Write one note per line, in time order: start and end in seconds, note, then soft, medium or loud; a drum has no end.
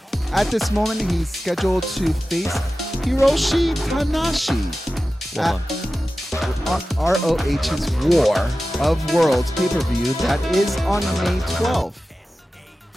0.13 0.49 F1 medium
0.13 kick loud
0.13 closed hi-hat medium
0.13 tambourine medium
0.27 closed hi-hat soft
0.37 open hi-hat loud
0.37 tambourine medium
0.52 closed hi-hat medium
0.61 kick loud
0.61 snare loud
0.61 clap loud
0.61 closed hi-hat medium
0.61 tambourine medium
0.76 closed hi-hat soft
0.86 open hi-hat medium
0.86 tambourine medium
1.00 1.22 F#1 medium
1.00 closed hi-hat medium
1.00 closed hi-hat soft
1.10 kick loud
1.10 closed hi-hat medium
1.10 tambourine medium
1.34 open hi-hat loud
1.34 tambourine medium
1.48 closed hi-hat medium
1.58 kick loud
1.58 snare loud
1.58 clap loud
1.58 closed hi-hat medium
1.58 tambourine medium
1.82 1.93 G#3 medium
1.82 1.93 F4 medium
1.82 1.93 C5 loud
1.82 open hi-hat medium
1.82 tambourine medium
1.96 2.18 F1 medium
1.96 closed hi-hat soft
2.06 kick loud
2.06 closed hi-hat medium
2.06 tambourine medium
2.21 closed hi-hat soft
2.30 open hi-hat loud
2.30 tambourine medium
2.45 2.67 F2 medium
2.45 snare medium
2.45 closed hi-hat soft
2.55 kick loud
2.55 snare loud
2.55 clap loud
2.55 closed hi-hat medium
2.55 tambourine medium
2.69 closed hi-hat soft
2.79 2.95 G#3 medium
2.79 2.95 F4 medium
2.79 2.95 F5 medium
2.79 open hi-hat medium
2.79 tambourine medium
2.93 3.15 F1 loud
2.93 closed hi-hat soft
2.93 closed hi-hat medium
3.03 kick loud
3.03 closed hi-hat medium
3.03 tambourine medium
3.17 3.26 D#1 medium
3.17 snare medium
3.28 3.50 G#1 medium
3.28 open hi-hat loud
3.28 tambourine medium
3.42 closed hi-hat medium
3.51 3.99 G#1 medium
3.51 kick loud
3.51 snare loud
3.51 clap loud
3.51 closed hi-hat medium
3.51 tambourine medium
3.76 open hi-hat medium
3.76 tambourine medium
3.90 3.99 G#3 medium
3.90 3.99 F4 medium
3.90 3.99 C5 loud
3.90 closed hi-hat medium
4.00 4.36 D#1 loud
4.00 kick loud
4.00 closed hi-hat medium
4.00 tambourine medium
4.14 closed hi-hat soft
4.24 open hi-hat loud
4.24 tambourine medium
4.39 closed hi-hat soft
4.48 kick loud
4.48 snare loud
4.48 clap loud
4.48 closed hi-hat medium
4.48 tambourine medium
4.63 closed hi-hat soft
4.73 open hi-hat medium
4.73 tambourine medium
4.87 5.09 F1 medium
4.87 closed hi-hat soft
4.97 kick loud
4.97 closed hi-hat medium
4.97 tambourine medium
5.21 open hi-hat loud
5.21 tambourine medium
5.35 closed hi-hat soft
5.45 kick loud
5.45 snare loud
5.45 clap loud
5.45 closed hi-hat medium
5.45 tambourine medium
5.69 5.80 F#3 medium
5.69 5.80 D#4 medium
5.69 5.80 C#5 loud
5.69 open hi-hat loud
5.69 tambourine medium
5.84 6.06 D#1 medium
5.84 closed hi-hat soft
5.93 kick loud
5.93 closed hi-hat medium
5.93 tambourine medium
6.08 closed hi-hat soft
6.18 open hi-hat loud
6.18 tambourine medium
6.32 6.54 D#2 medium
6.32 snare medium
6.32 closed hi-hat soft
6.42 kick loud
6.42 snare loud
6.42 clap loud
6.42 closed hi-hat medium
6.42 tambourine medium
6.56 6.65 F1 medium
6.56 closed hi-hat soft
6.66 6.78 C#2 medium
6.66 6.83 F#3 medium
6.66 6.83 D#4 medium
6.66 6.83 F5 medium
6.66 open hi-hat medium
6.66 tambourine medium
6.80 closed hi-hat soft
6.90 kick loud
6.90 closed hi-hat medium
6.90 tambourine medium
7.05 snare soft
7.14 7.31 F#3 medium
7.14 7.31 D#4 medium
7.14 7.31 C5 medium
7.14 open hi-hat loud
7.14 tambourine medium
7.29 7.51 F1 loud
7.29 closed hi-hat soft
7.39 kick loud
7.39 snare loud
7.39 clap loud
7.39 closed hi-hat medium
7.39 tambourine medium
7.53 7.75 D#2 medium
7.53 kick medium
7.63 open hi-hat medium
7.63 tambourine medium
7.77 7.86 D#1 medium
7.77 closed hi-hat soft
7.87 8.23 C2 loud
7.87 11.71 C3 medium
7.87 9.79 G3 medium
7.87 11.71 E4 medium
7.87 kick loud
7.87 closed hi-hat medium
7.87 tambourine medium
7.87 maracas medium
8.01 closed hi-hat soft
8.01 maracas soft
8.11 open hi-hat loud
8.11 tambourine medium
8.25 closed hi-hat soft
8.25 maracas medium
8.35 kick loud
8.35 snare loud
8.35 clap loud
8.35 closed hi-hat medium
8.35 tambourine medium
8.35 maracas medium
8.50 closed hi-hat soft
8.50 maracas soft
8.60 open hi-hat medium
8.60 tambourine medium
8.74 8.96 D2 medium
8.74 closed hi-hat soft
8.74 maracas medium
8.84 kick loud
8.84 closed hi-hat medium
8.84 tambourine medium
8.84 maracas medium
8.99 maracas soft
9.08 9.17 E4 medium
9.08 open hi-hat loud
9.08 tambourine medium
9.22 9.29 E4 medium
9.22 closed hi-hat soft
9.22 maracas medium
9.32 kick loud
9.32 snare loud
9.32 clap loud
9.32 closed hi-hat medium
9.32 tambourine medium
9.32 maracas medium
9.47 maracas soft
9.57 9.67 G3 medium
9.57 9.67 E4 medium
9.57 9.66 E4 medium
9.57 9.67 C5 loud
9.57 open hi-hat loud
9.57 tambourine medium
9.70 9.93 C2 medium
9.70 9.77 E4 medium
9.70 closed hi-hat soft
9.70 maracas medium
9.80 11.73 F#3 medium
9.80 kick loud
9.80 closed hi-hat medium
9.80 tambourine medium
9.80 maracas medium
9.95 closed hi-hat soft
9.95 maracas soft
10.04 open hi-hat loud
10.04 tambourine medium
10.19 10.41 C2 medium
10.19 snare soft
10.19 closed hi-hat soft
10.19 maracas medium
10.29 kick loud
10.29 snare loud
10.29 clap loud
10.29 closed hi-hat medium
10.29 tambourine medium
10.29 maracas medium
10.43 10.76 E4 medium
10.43 closed hi-hat soft
10.43 maracas soft
10.53 10.70 G3 medium
10.53 10.70 E4 medium
10.53 10.70 E5 medium
10.53 open hi-hat medium
10.53 tambourine medium
10.67 10.90 C2 medium
10.67 closed hi-hat soft
10.67 closed hi-hat medium
10.67 maracas medium
10.77 10.91 E4 medium
10.77 kick loud
10.77 closed hi-hat medium
10.77 tambourine medium
10.77 maracas medium
10.92 11.00 G1 medium
10.92 snare medium
10.92 maracas soft
11.01 11.24 E2 loud
11.01 open hi-hat loud
11.01 tambourine medium
11.16 closed hi-hat medium
11.16 maracas medium
11.26 11.73 E2 medium
11.26 kick loud
11.26 snare loud
11.26 clap loud
11.26 closed hi-hat medium
11.26 tambourine medium
11.26 maracas medium
11.39 maracas soft
11.50 open hi-hat medium
11.50 tambourine medium
11.64 11.73 G3 medium
11.64 11.73 E4 medium
11.64 11.71 A4 medium
11.64 11.73 C5 loud
11.64 closed hi-hat soft
11.64 maracas medium
11.74 11.82 A#1 loud
11.74 11.82 A#3 medium
11.74 11.82 C#4 medium
11.74 11.82 F4 medium
11.74 11.82 A4 medium
11.74 kick loud
11.74 closed hi-hat medium
11.74 tambourine medium
11.74 maracas medium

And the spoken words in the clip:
At this moment, he's scheduled to face Hiroshi Tanahashi. Well ROH's War of Worlds pay per view that is on May 12th.